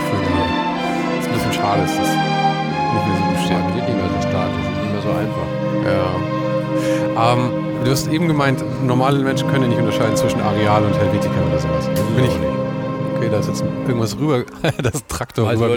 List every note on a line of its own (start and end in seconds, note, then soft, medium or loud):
0.00 1.66 D2 medium
0.00 1.73 D3 medium
0.00 1.66 F3 medium
0.00 0.71 B3 medium
0.00 1.66 B3 medium
0.00 1.74 B3 medium
0.00 0.73 D4 medium
0.00 1.74 D4 soft
0.00 1.70 E4 medium
0.00 1.45 F4 medium
0.00 1.70 F4 medium
0.00 0.96 B4 medium
0.00 0.73 D5 medium
0.00 0.22 F5 medium
0.00 0.25 B5 medium
0.23 0.71 F5 medium
0.23 0.73 A5 loud
0.48 1.74 F6 medium
0.72 1.68 D4 medium
0.72 1.68 F4 medium
0.72 1.70 B4 medium
0.72 1.21 F5 medium
0.72 0.98 G5 medium
0.97 1.74 B4 medium
0.97 1.22 E5 loud
1.22 1.74 F5 medium
1.22 1.70 F5 loud
1.46 1.74 F4 medium
1.70 2.68 D#2 medium
1.70 2.73 D#3 medium
1.70 2.67 G3 medium
1.70 2.19 C4 medium
1.70 2.69 C4 medium
1.70 2.18 D#4 medium
1.70 2.69 D#4 medium
1.70 2.66 G4 medium
1.70 3.72 C5 medium
1.70 2.69 G5 loud
1.95 2.73 D#4 medium
2.18 2.69 A#3 medium
2.18 2.73 C4 medium
2.18 2.68 G4 medium
2.45 2.73 G4 medium
2.67 3.76 F2 medium
2.67 3.77 F3 medium
2.67 5.03 F3 medium
2.67 3.77 G#3 medium
2.67 3.74 C#4 medium
2.67 3.75 C#4 medium
2.67 3.74 F4 medium
2.67 3.76 F4 medium
2.67 3.74 G#5 loud
2.95 3.81 G#3 medium
3.23 5.03 F4 medium
3.49 3.81 C#5 medium
3.76 5.02 G2 medium
3.76 4.95 G2 medium
3.76 4.80 D3 medium
3.76 4.95 G3 medium
3.76 4.80 B3 medium
3.76 4.96 D4 medium
3.76 4.97 D4 medium
3.76 4.94 F4 medium
3.76 4.97 D5 medium
3.76 4.34 F5 medium
4.06 5.02 D3 soft
4.34 5.61 G3 soft
4.34 4.97 D5 medium
4.65 5.02 D4 soft
4.96 8.96 C2 medium
4.96 8.87 C3 medium
4.96 8.73 D#3 medium
4.96 8.92 G3 medium
4.96 8.73 C4 medium
4.96 8.92 D#4 medium
4.96 8.49 D#4 medium
4.96 8.96 D#4 medium
4.96 8.49 C5 medium
4.96 8.92 C5 medium
5.07 5.16 C3 soft
5.17 5.25 C3 soft
5.29 9.19 C4 soft
5.37 5.45 C3 soft
5.56 5.65 C3 soft
5.62 5.75 C3 soft
5.62 9.33 G3 soft
5.76 5.85 C3 soft
5.86 5.95 C3 soft
5.95 6.06 C3 soft
5.95 8.88 D#4 soft
6.07 6.16 C3 soft
6.17 6.26 C3 soft
6.27 6.37 C3 soft
6.27 8.48 C5 soft
6.38 6.47 C3 soft
6.49 6.57 C3 soft
6.59 6.68 C3 medium
6.64 8.09 G4 soft
6.70 6.79 C3 medium
6.81 6.91 C3 medium
6.92 7.01 C3 medium
6.99 7.13 C3 medium
6.99 7.70 D#5 soft
7.14 7.24 C3 medium
7.25 7.35 C3 medium
7.36 7.47 C3 medium
7.36 11.26 C6 soft
7.48 7.58 C3 medium
7.59 7.69 C3 medium
7.70 7.80 C3 medium
7.70 9.61 D#5 soft
7.81 7.91 C3 medium
7.92 8.03 C3 medium
8.04 8.14 C3 medium
8.10 12.00 G4 soft
8.16 8.26 C3 medium
8.27 8.38 C3 medium
8.40 8.51 C3 medium
8.49 8.62 C3 medium
8.49 9.54 C5 soft
8.64 8.75 C3 medium
8.76 8.86 C3 loud
8.88 8.98 C3 loud
8.88 9.47 D#4 soft
8.99 9.10 C3 loud
9.11 9.22 C3 loud
9.26 13.85 C2 medium
9.26 13.86 C2 medium
9.26 9.33 C3 medium
9.26 13.86 C3 medium
9.26 13.85 D#3 medium
9.26 13.86 G3 medium
9.26 13.86 C4 medium
9.26 13.86 D#4 medium
9.26 13.86 C5 loud
9.26 13.86 C5 medium
9.33 9.39 C3 medium
9.33 13.93 G3 medium
9.39 9.46 C3 medium
9.39 13.99 C4 medium
9.46 9.52 C3 medium
9.46 14.07 D#4 medium
9.52 9.59 C3 medium
9.52 14.14 C5 medium
9.59 9.65 C3 medium
9.59 14.21 D#5 medium
9.66 9.73 C3 medium
9.73 9.79 C3 medium
9.80 9.86 C3 loud
9.86 9.93 C3 medium
9.93 10.00 C3 medium
10.00 10.07 C3 medium
10.07 10.13 C3 medium
10.13 10.20 C3 medium
10.20 10.26 C3 medium
10.26 10.33 C3 medium
10.33 10.40 C3 medium
10.40 10.46 C3 medium
10.47 10.53 C3 medium
10.53 10.60 C3 medium
10.60 10.67 C3 medium
10.67 10.73 C3 medium
10.73 10.79 C3 medium
10.80 10.86 C3 medium
10.86 10.93 C3 medium
10.93 11.00 C3 medium
11.00 11.07 C3 medium
11.07 11.13 C3 medium
11.13 11.20 C3 medium
11.20 11.27 C3 medium
11.27 11.33 C3 medium
11.33 11.40 C3 medium
11.40 11.47 C3 medium
11.47 11.53 C3 medium
11.53 11.60 C3 medium
11.60 11.66 C3 medium
11.66 11.73 C3 medium
11.73 11.79 C3 medium
11.79 11.86 C3 medium
11.86 11.92 C3 medium
11.92 11.99 C3 medium
11.99 12.06 C3 medium
12.06 12.13 C3 medium
12.13 12.19 C3 medium
12.20 12.26 C3 medium
12.26 12.33 C3 medium
12.33 12.39 C3 medium
12.39 12.46 C3 medium
12.46 12.53 C3 medium
12.53 12.59 C3 medium
12.59 12.66 C3 medium
12.66 12.73 C3 medium
12.73 12.80 C3 medium
12.80 12.86 C3 medium
12.86 12.93 C3 medium
12.93 13.00 C3 medium
13.00 13.06 C3 medium
13.06 13.12 C3 medium
13.12 13.19 C3 medium
13.19 13.26 C3 medium
13.27 13.33 C3 medium
13.33 13.39 C3 medium
13.39 13.45 C3 medium
13.45 13.52 C3 medium
13.52 13.59 C3 medium
13.59 13.65 C3 medium
13.65 13.72 C3 medium
13.72 13.79 C3 medium
13.79 13.86 C3 medium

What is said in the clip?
für die. Ja. Ist ein bisschen schade, ist das nicht mehr so besteht. Marken sind nicht mehr so statisch, ist nicht mehr so einfach. Ja. Ähm, du hast eben gemeint, normale Menschen können ja nicht unterscheiden zwischen Areal und Helvetica oder sowas. Das Bin auch ich, nicht. okay, da ist jetzt irgendwas rüber, das Traktor Also rüber.